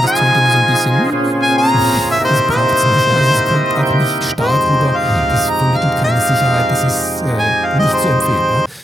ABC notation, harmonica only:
X:1
M:4/4
L:1/16
Q:1/4=111
K:Fm
V:1 name="Harmonica"
a8 z2 a b4 =e | c2 c12 z2 | c4 f4 b2 f2 f4- | f4 z2 a2 f e c2 c4 |]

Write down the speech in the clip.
Das tönt immer so ein bisschen mi, mi, mi, mi, mi. Das braucht's nicht. Ja? Also es kommt auch nicht stark rüber. Das vermittelt keine Sicherheit. Das ist äh, nicht zu empfehlen. Ja.